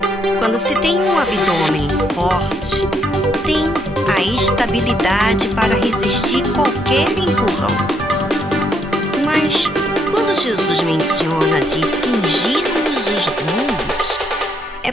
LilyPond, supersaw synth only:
\new Staff \with { instrumentName = "Supersaw synth" } { \time 4/4 \key g \major \tempo 4 = 145 g'16 r16 g'8 r8 c''8 r8 g'16 r8 g'16 r8 | d'16 r16 d'8 r8 g'8 r8 g'16 r8 d'16 r8 | g'16 r16 g'8 r8 c''8 r8 c''16 r8 g'16 r8 | f'16 r16 g'8 r8 b'8 r8 b'16 r8 f'16 r8 |
g'16 r16 g'8 r8 b'8 r8 c''16 r8 d''16 r8 | d'16 r16 d'8 r8 g'8 d'16 r16 d'8 r8 g'8 | d'16 r16 d'8 r8 g'8 d'16 r16 d'8 r8 g'8 | d'16 r16 d'8 d'16 r16 d'8 d'16 r16 d'8 d'16 r16 d'8 |
d'16 r16 d'16 r16 d'16 r16 d'16 r16 d'16 r16 d'16 r4 r16 | }